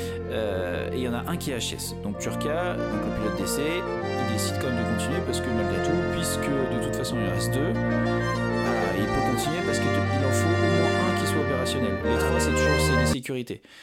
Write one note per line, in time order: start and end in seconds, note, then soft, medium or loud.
0.00 1.90 F1 soft
0.00 1.90 F2 soft
0.00 0.21 C4 soft
0.00 0.21 F4 soft
0.00 0.22 F4 soft
0.00 0.22 A#4 medium
0.21 1.91 C4 soft
0.21 1.91 F4 soft
0.21 0.31 F4 soft
0.21 1.50 A4 soft
0.56 0.87 D#4 soft
0.89 1.20 F4 soft
1.20 1.51 G4 medium
1.52 1.84 A4 medium
1.84 2.15 A#4 medium
2.13 3.98 A#1 medium
2.13 3.98 A#2 medium
2.13 2.72 F3 soft
2.13 2.72 A#3 soft
2.13 2.73 A#3 medium
2.13 2.72 D4 medium
2.13 2.73 F4 medium
2.13 2.73 D5 medium
2.13 2.73 D6 soft
2.76 3.38 F3 soft
2.76 3.38 A#3 medium
2.76 2.94 D4 medium
2.76 2.91 D4 medium
2.76 3.38 D4 medium
2.76 3.38 F4 medium
2.76 3.38 D5 soft
2.76 2.92 D5 medium
2.76 3.38 D6 soft
2.92 3.08 D#4 soft
2.92 3.09 D#4 medium
2.92 2.99 D#4 medium
2.92 3.09 D#5 medium
3.07 3.24 F4 medium
3.07 3.14 F4 medium
3.07 3.24 F4 medium
3.07 3.24 F5 medium
3.23 3.40 C5 medium
3.23 3.30 C5 medium
3.23 3.32 C5 medium
3.23 3.40 C6 medium
3.39 4.61 F3 medium
3.39 4.62 A#3 medium
3.39 4.61 D4 soft
3.39 4.61 F4 medium
3.39 3.85 A#4 medium
3.39 3.86 A#4 medium
3.39 3.88 A#4 medium
3.39 4.65 D5 medium
3.39 3.87 A#5 medium
3.39 4.62 D6 medium
3.86 3.93 A4 medium
3.86 4.01 A4 medium
3.86 4.02 A4 medium
3.86 3.93 A5 medium
4.01 4.64 G1 medium
4.01 4.64 G2 medium
4.01 4.48 G4 medium
4.01 4.48 G5 medium
4.48 5.09 F4 medium
4.48 5.10 F4 medium
4.48 5.11 F4 medium
4.48 5.10 F5 medium
4.64 6.46 F1 medium
4.64 6.46 F2 medium
4.64 5.25 F3 medium
4.64 5.25 A3 medium
4.64 5.25 A3 soft
4.64 5.25 D#4 soft
4.64 5.24 F4 medium
4.64 5.26 D#5 medium
4.64 5.25 A6 medium
5.10 5.17 G4 medium
5.10 5.28 G4 medium
5.10 5.17 G4 medium
5.10 5.26 G5 medium
5.25 7.09 F3 medium
5.25 7.08 A3 medium
5.25 7.09 A3 medium
5.25 7.09 D#4 medium
5.25 7.08 F4 medium
5.25 6.78 F4 medium
5.25 6.81 F4 medium
5.25 6.79 F4 medium
5.25 7.14 D#5 medium
5.25 6.78 F5 medium
5.25 7.09 A6 medium
6.50 7.12 A1 medium
6.50 7.12 A2 medium
7.12 8.94 A#1 medium
7.12 8.94 A#2 medium
7.12 7.73 F3 medium
7.12 7.72 A#3 medium
7.12 7.73 A#3 medium
7.12 7.73 D4 medium
7.12 7.72 F4 medium
7.12 7.73 D5 medium
7.12 7.73 A#6 medium
7.73 8.19 F3 medium
7.73 8.33 A#3 medium
7.73 8.34 A#3 medium
7.73 7.91 D4 medium
7.73 8.34 D4 medium
7.73 7.88 D4 medium
7.73 8.33 F4 medium
7.73 7.80 D5 medium
7.73 8.34 D5 medium
7.73 8.35 A#6 medium
7.89 8.06 D#4 medium
7.89 7.96 D#4 medium
7.89 7.95 D#5 medium
8.05 8.21 F4 medium
8.05 8.19 F4 medium
8.05 8.20 F4 medium
8.05 8.11 F5 medium
8.19 8.34 C5 medium
8.19 8.36 C5 medium
8.19 8.27 C5 medium
8.19 8.35 C6 medium
8.34 9.30 F3 medium
8.34 9.56 A#3 medium
8.34 9.57 A#3 medium
8.34 9.57 D4 medium
8.34 9.56 F4 medium
8.34 8.51 A#4 medium
8.34 8.50 A#4 medium
8.34 8.42 A#4 medium
8.34 9.30 D5 medium
8.34 8.51 A#5 medium
8.34 9.31 A#6 medium
8.50 8.68 A4 medium
8.50 8.58 A4 medium
8.50 8.66 A5 medium
8.65 8.73 G4 medium
8.65 8.81 G4 medium
8.65 8.82 G4 medium
8.65 8.82 G5 medium
8.81 8.88 A4 medium
8.81 8.89 A4 medium
8.81 8.97 A4 medium
8.81 8.98 A5 medium
8.96 9.59 A1 medium
8.96 9.59 A2 medium
8.96 9.44 G4 medium
8.96 9.45 G4 medium
8.96 9.43 G4 medium
8.96 9.43 G5 loud
9.43 10.05 F4 medium
9.43 10.07 F4 medium
9.43 10.05 F4 medium
9.43 10.05 F5 medium
9.59 11.39 G1 medium
9.59 11.39 G2 medium
9.59 10.16 G3 medium
9.59 10.19 A#3 medium
9.59 10.04 A#3 medium
9.59 10.19 D4 medium
9.59 10.04 G4 medium
9.59 10.16 D5 medium
9.59 10.17 A#6 medium
10.04 10.21 G4 medium
10.04 10.20 G4 medium
10.04 10.21 G4 medium
10.04 10.21 G5 medium
10.19 12.01 G3 medium
10.19 12.01 A#3 medium
10.19 12.01 D4 medium
10.19 11.73 F4 medium
10.19 11.71 F4 medium
10.19 12.01 G4 medium
10.19 12.01 D5 medium
10.19 11.74 F5 loud
10.19 12.01 A#6 medium
11.43 12.04 F1 medium
11.43 12.04 F2 medium
12.03 13.13 D#2 medium
12.03 12.17 G3 medium
12.03 13.13 A#3 medium
12.03 13.13 D#4 medium
12.03 13.13 G4 medium
12.03 12.47 A#4 medium
12.03 13.13 C5 medium
12.03 12.48 A#5 medium
12.03 12.11 A#6 medium
12.34 12.48 G3 medium
12.34 12.43 A#6 medium
12.50 13.12 C5 medium
12.50 13.11 C5 medium
12.50 13.11 C6 loud
12.66 12.80 G3 medium
12.66 12.73 A#6 medium
12.96 13.10 G3 medium
12.96 13.04 A#6 medium